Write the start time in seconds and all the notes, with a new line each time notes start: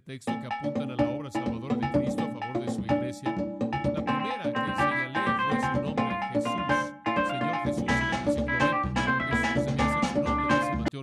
0.27 C4, low agogo
0.51 low agogo
0.64 D4
0.75 C4
0.99 D4, low conga, low agogo
1.35 E4, low agogo
1.46 C4, high conga
1.70 B3
1.82 low conga, low agogo
1.94 D4, high conga, low conga
2.07 C4, high conga
2.18 C4, low agogo
2.42 low agogo
2.55 F4
2.67 C4
2.78 high conga
2.89 D4, low conga, low agogo
3.26 E4, low agogo
3.37 D4, high conga
3.61 C4
3.73 low conga, low agogo
3.84 D4, high conga, low conga
3.97 C4, high conga
4.07 C4, low agogo
4.20 C4
4.31 low agogo
4.44 D4
4.55 C4
4.67 C4, high conga
4.78 D4 G4, low conga, low agogo
4.91 E4
5.15 C4 E4, low agogo
5.26 C4 G4, high conga
5.39 C5
5.50 B3 C4
5.63 C4, low conga, low agogo
5.74 D4, high conga, low conga
5.86 C4, high conga
5.97 C4 F4, low agogo
6.10 F4, high conga
6.22 low agogo
6.35 D4
6.45 C4 F4
6.58 F4, high conga
6.69 D4 C5, low conga, low agogo
7.06 E4 F4, low agogo
7.16 D4 C5, high conga
7.29 F5
7.41 C4 F4
7.53 F4, low agogo
7.65 D4, high conga, low conga
7.77 C4, high conga
7.88 C2 C4 E4, kick, snare, crash, low agogo
8.01 E4
8.12 snare, high conga, low agogo
8.25 D4, high conga
8.36 C4, kick
8.48 E4
8.59 D4 C5, snare, low conga, low agogo
8.72 G4
8.84 C2, kick, high conga
8.96 E4, snare, low agogo
9.07 C3 C4 C5
9.20 E5, high conga
9.31 B3 E4, kick
9.43 E4, snare, low agogo
9.55 C#2 D4, low conga
9.67 C4, snare
9.78 D2 C4 D4, kick, snare, low agogo
9.91 D4
10.02 snare, high conga, low agogo
10.15 D4, high conga
10.26 C4 D4, kick, snare
10.38 D4
10.49 D4 C5, snare, low conga, low agogo
10.62 F4
10.73 D2, kick, high conga